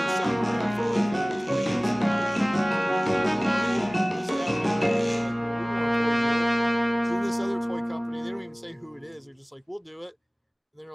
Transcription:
Already playing: upright bass D#2, trumpet C#4
0.06 grand piano F#3 F#4 F#5, nylon-string guitar A#3 C#4 F#4, high conga
0.24 upright bass A#1, nylon-string guitar D#3 A#3 C#4 F#4, trumpet A#3, high bongo, low bongo, high conga, short guiro
0.42 grand piano G#3 G#4 G#5, trumpet A#3, high conga, short guiro
0.59 nylon-string guitar F3 G#3 C#4 F4, trumpet G#3, high bongo, high conga, long guiro
0.77 grand piano A#3 A#4 A#5, high bongo, high conga
0.94 nylon-string guitar F3 G#3 C#4 F4, grand piano G#3 G#4 G#5, high bongo, high conga, short guiro
1.11 upright bass D#2, nylon-string guitar G#3 C#4 F4, grand piano F#4 F#5 F#6, high bongo, short guiro
1.30 muted nylon-string guitar stroke, high bongo, high conga, long guiro
1.47 upright bass C2, nylon-string guitar A#3 C#4 F#4, grand piano C#4 C#5 C#6, high conga
1.66 upright bass A#1, nylon-string guitar D#3 A#3 C#4 F#4, high bongo, low bongo, high conga, short guiro
1.83 grand piano G#3 G#4 G#5, high bongo, high conga, short guiro
2.00 nylon-string guitar F3 G#3 C#4 F4, grand piano F3 F4 F5, trumpet C#4, high bongo, high conga, long guiro
2.18 grand piano G#3 G#4 G#5, high conga
2.35 nylon-string guitar F3 G#3 C#4 F4, trumpet C4, high bongo, high conga, short guiro, claves
2.53 upright bass D#2, nylon-string guitar G#3 C#4 F4, trumpet C#4, grand piano F#4 F#5 F#6, high conga, short guiro
2.71 grand piano A#3 A#4 A#5, muted nylon-string guitar stroke, high bongo, high conga, low conga, long guiro, claves
2.88 grand piano F#3 F#4 F#5, nylon-string guitar A#3 C#4 F#4
3.05 upright bass A#1, nylon-string guitar D#3 A#3 C#4 F#4, trumpet C#4, high bongo, low bongo, high conga, short guiro
3.23 grand piano G#3 G#4 G#5, trumpet D#4, high conga, short guiro
3.40 nylon-string guitar F3 G#3 C#4 F4, trumpet C#4, high bongo, high conga, long guiro, claves
3.58 grand piano A#3 A#4 A#5, high bongo, high conga
3.76 nylon-string guitar F3 G#3 C#4 F4, grand piano G#3 G#4 G#5, high bongo, low conga, short guiro
3.93 upright bass D#2, nylon-string guitar G#3 C#4 F4, grand piano F#4 F#5 F#6, high bongo, low conga, short guiro, claves
4.11 muted nylon-string guitar stroke, high bongo, low conga, long guiro
4.29 nylon-string guitar A#3 C#4 F#4, grand piano C#4 C#5 C#6, high bongo
4.46 upright bass A#1, nylon-string guitar D#3 A#3 C#4 F#4, low bongo, short guiro, claves
4.64 grand piano G#3 G#4 G#5, low bongo, low conga, short guiro
4.81 upright bass A#1, nylon-string guitar A#2 F3 G#3 C#4 F4, grand piano A#3 F4 G#4 A#4 C#5 F5, trumpet A#3, low bongo, low conga, long guiro, claves

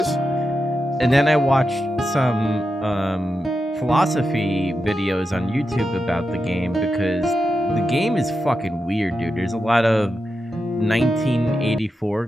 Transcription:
Already playing: steel-string acoustic guitar F4
0.06 steel-string acoustic guitar C#3 F3 G#3 D#4
1.02 steel-string acoustic guitar F4, muted steel-string acoustic guitar stroke
1.10 steel-string acoustic guitar G4
1.16 steel-string acoustic guitar F4
1.48 steel-string acoustic guitar G#2
1.99 steel-string acoustic guitar G#4
2.45 steel-string acoustic guitar D#4
2.92 muted steel-string acoustic guitar stroke
3.45 steel-string acoustic guitar D#4
3.89 steel-string acoustic guitar D#3 F4
4.84 steel-string acoustic guitar G#4, muted steel-string acoustic guitar stroke
5.32 steel-string acoustic guitar A#2
5.72 steel-string acoustic guitar G#4
5.79 steel-string acoustic guitar A#4
6.28 steel-string acoustic guitar D#4
6.73 steel-string acoustic guitar D#4, muted steel-string acoustic guitar stroke
7.23 steel-string acoustic guitar F4
7.69 steel-string acoustic guitar D#3
8.64 muted steel-string acoustic guitar stroke
9.11 steel-string acoustic guitar A#2
10.52 steel-string acoustic guitar F3
10.99 steel-string acoustic guitar D#3 D#4
11.47 steel-string acoustic guitar C#3 F3 G#3

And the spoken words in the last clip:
is. and then I watched some um, philosophy videos on YouTube about the game because the game is fucking weird, dude. There's a lot of 1984